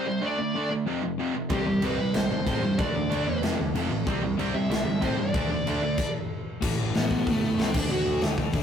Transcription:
0.06 overdriven electric guitar C3 G3, lead electric guitar C5
0.21 overdriven electric guitar D3 A3 D4, lead electric guitar D5
0.38 overdriven electric guitar D3 A3
0.54 overdriven electric guitar D3 A3 D4
0.70 overdriven electric guitar D3 A3
0.86 overdriven electric guitar F2 C3 F3
1.03 overdriven electric guitar F2 C3
1.18 overdriven electric guitar F2 C3 F3
1.35 overdriven electric guitar F2 C3
1.50 picked electric bass C2, overdriven electric guitar C3 G3 C4, lead electric guitar G4, kick, crash
1.66 picked electric bass C2, overdriven electric guitar C3 G3
1.82 picked electric bass C2, overdriven electric guitar C3 G3 C4, lead electric guitar B4, crash
1.98 picked electric bass C3, overdriven electric guitar C3 G3
2.14 picked electric bass C2, overdriven electric guitar C3 G3, lead electric guitar C5, snare, crash
2.31 picked electric bass G1, overdriven electric guitar C3 G3
2.46 picked electric bass A2, overdriven electric guitar C3 G3 C4, kick, crash
2.63 picked electric bass G2, overdriven electric guitar C3 G3
2.78 picked electric bass D2, overdriven electric guitar D3 A3 D4, lead electric guitar D5, kick, crash
2.95 picked electric bass D2, overdriven electric guitar D3 A3
3.12 picked electric bass D2, overdriven electric guitar D3 A3 D4, crash
3.27 picked electric bass E2, overdriven electric guitar D3 A3
3.42 picked electric bass F1, overdriven electric guitar F2 C3 F3, snare, crash
3.58 picked electric bass D2, overdriven electric guitar F2 C3
3.74 picked electric bass F1, overdriven electric guitar F2 C3 F3, crash
3.89 picked electric bass A1, overdriven electric guitar F2 C3
4.06 picked electric bass C2, overdriven electric guitar C3 G3 C4, kick, crash
4.22 picked electric bass C2, overdriven electric guitar C3 G3
4.37 picked electric bass C2, overdriven electric guitar C3 G3 C4, crash
4.53 overdriven electric guitar C3 G3, picked electric bass C3, lead electric guitar E5
4.69 picked electric bass C2, overdriven electric guitar C3 G3, lead electric guitar E5, snare, crash
4.84 picked electric bass G1, overdriven electric guitar C3 G3
5.01 picked electric bass A2, overdriven electric guitar C3 G3 C4, lead electric guitar C5, kick, crash
5.17 picked electric bass G2, overdriven electric guitar C3 G3, lead electric guitar D5
5.33 picked electric bass D2, overdriven electric guitar D3 A3 D4, kick, crash
5.50 picked electric bass D2, overdriven electric guitar D3 A3
5.66 picked electric bass D2, overdriven electric guitar D3 A3 D4, crash
5.82 picked electric bass D2, overdriven electric guitar D3 A3
5.98 kick, crash
6.61 picked electric bass A1, overdriven electric guitar A2 E3 A3, kick, crash
6.78 picked electric bass A1
6.95 picked electric bass A1, overdriven electric guitar A2 E3 A3, lead electric guitar B3, snare, open hi-hat
7.11 picked electric bass A1, overdriven electric guitar A2 E3 A3, kick
7.26 picked electric bass G1, overdriven electric guitar A2 E3 A3, lead electric guitar A3, kick, open hi-hat
7.57 picked electric bass C2, overdriven electric guitar A2 E3 A3, snare, open hi-hat
7.62 lead electric guitar C4
7.73 picked electric bass D2, overdriven electric guitar D3 A3 D4, lead electric guitar D4, kick, crash
7.89 picked electric bass D2, overdriven electric guitar D3 A3 D4, lead electric guitar F#4
8.05 picked electric bass D2
8.21 picked electric bass D2, overdriven electric guitar D3 A3 D4, snare, open hi-hat
8.37 overdriven electric guitar D3 A3 D4, kick
8.53 picked electric bass D2, overdriven electric guitar D3 A3 D4, kick, open hi-hat

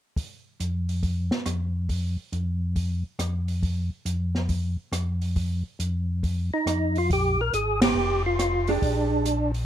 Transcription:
0.16 kick, open hi-hat
0.60 tonewheel organ F2, closed hi-hat
0.89 open hi-hat
1.03 kick, open hi-hat
1.31 snare
1.46 tonewheel organ F2, cross-stick, closed hi-hat
1.89 kick, open hi-hat
2.32 tonewheel organ F2, closed hi-hat
2.76 kick, open hi-hat
3.19 tonewheel organ F2, cross-stick, closed hi-hat
3.48 open hi-hat
3.63 kick, open hi-hat
4.05 tonewheel organ F2, closed hi-hat
4.35 snare
4.49 kick, open hi-hat
4.92 tonewheel organ F2, cross-stick, closed hi-hat
5.22 open hi-hat
5.36 kick, open hi-hat
5.79 tonewheel organ F2, closed hi-hat
6.23 kick, open hi-hat
6.54 tonewheel organ D#4
6.66 tonewheel organ F2, cross-stick, closed hi-hat
6.95 tonewheel organ F4, open hi-hat
7.10 tonewheel organ A#1 G4, kick, open hi-hat
7.41 tonewheel organ A#4
7.53 tonewheel organ G#1 G#4, closed hi-hat
7.82 tonewheel organ G4, snare, ride
7.95 tonewheel organ F1
8.26 tonewheel organ F4
8.39 cross-stick, closed hi-hat
8.67 hollow-body jazz guitar G#3 D4 G4, tonewheel organ D4, open hi-hat
8.82 tonewheel organ A#1, kick, open hi-hat
9.26 closed hi-hat
9.54 open hi-hat

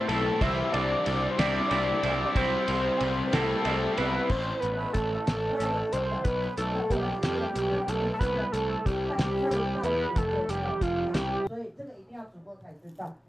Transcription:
0.08 picked electric bass B1, overdriven electric guitar A2 E3 A3 C4 E4 A4, analog synth lead A4, ride
0.41 picked electric bass C2, overdriven electric guitar C3 G3 C4 E4, analog synth lead E5, kick, ride
0.73 picked electric bass C2, analog synth lead D5, ride
1.06 picked electric bass C2, ride
1.31 analog synth lead C5
1.38 picked electric bass C2, overdriven electric guitar C3 G3 C4 E4, analog synth lead D5, snare, ride
1.70 picked electric bass C2, overdriven electric guitar C3 G3 C4 E4, ride
2.02 picked electric bass C2, overdriven electric guitar C3 G3 C4 E4, ride
2.35 picked electric bass C2, overdriven electric guitar C3 G3 C4 E4, analog synth lead C5, kick, ride
2.68 picked electric bass C2, ride
3.00 picked electric bass C2, ride
3.32 picked electric bass C2, overdriven electric guitar C3 G3 C4 E4, analog synth lead A4, snare, ride
3.65 picked electric bass C2, overdriven electric guitar C3 G3 C4 E4, ride
3.97 picked electric bass C2, overdriven electric guitar C3 G3 C4 E4, analog synth lead B4, ride
4.29 picked electric bass A1, analog synth lead C5, kick, crash
4.60 picked electric bass A1, analog synth lead B4, closed hi-hat
4.93 picked electric bass A1, analog synth lead A4, kick, closed hi-hat
5.27 picked electric bass A1, snare, closed hi-hat
5.60 picked electric bass A1, closed hi-hat
5.93 picked electric bass C2, analog synth lead C5, closed hi-hat
6.24 picked electric bass B1, analog synth lead B4, kick, closed hi-hat
6.58 picked electric bass B1, analog synth lead A4, closed hi-hat
6.91 picked electric bass B1, analog synth lead G4, kick, closed hi-hat
7.23 picked electric bass F2, analog synth lead G4, snare, closed hi-hat
7.56 picked electric bass B1, closed hi-hat
7.88 picked electric bass B1, analog synth lead A4, closed hi-hat
8.14 analog synth lead A4
8.19 picked electric bass C2, analog synth lead B4, kick, closed hi-hat
8.52 picked electric bass C2, analog synth lead A4, closed hi-hat
8.86 picked electric bass C2, analog synth lead G4, kick, closed hi-hat
9.18 picked electric bass C2, snare, closed hi-hat
9.51 picked electric bass C2, closed hi-hat
9.84 picked electric bass E2, analog synth lead B4, closed hi-hat
10.16 picked electric bass F1, analog synth lead A4, kick, closed hi-hat
10.49 picked electric bass F1, analog synth lead G4, closed hi-hat
10.81 picked electric bass F1, analog synth lead F4, kick, closed hi-hat
11.13 picked electric bass C2, analog synth lead G4, snare, closed hi-hat

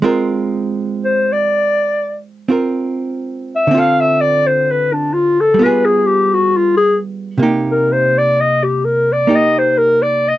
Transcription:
0.02 hollow-body jazz guitar G#3 C4 F4 A#4
1.05 clarinet C5
1.32 clarinet D5
2.49 hollow-body jazz guitar C4 F4 A#4
3.56 clarinet E5
3.67 hollow-body jazz guitar D3 C4
3.74 hollow-body jazz guitar F4 A4
3.80 clarinet F5
4.01 clarinet E5
4.21 clarinet D5
4.47 clarinet C5
4.71 clarinet B4
4.93 clarinet D4
5.14 clarinet F4
5.41 clarinet A4
5.54 hollow-body jazz guitar G3
5.59 hollow-body jazz guitar B3 F4
5.64 hollow-body jazz guitar G#4, clarinet B4
5.85 clarinet G#4
6.06 clarinet G4
6.34 clarinet F#4
6.57 clarinet F4
6.77 clarinet G#4
7.38 hollow-body jazz guitar C3 A#3
7.43 hollow-body jazz guitar D#4 G4
7.71 clarinet A#4
7.92 clarinet C5
8.18 clarinet D5
8.40 clarinet D#5
8.63 clarinet G4
8.85 clarinet A#4
9.13 clarinet D5
9.27 hollow-body jazz guitar A#3 D#4 G4
9.35 clarinet D#5
9.59 clarinet C5
9.78 clarinet A#4
10.02 clarinet D5
10.28 clarinet D#5

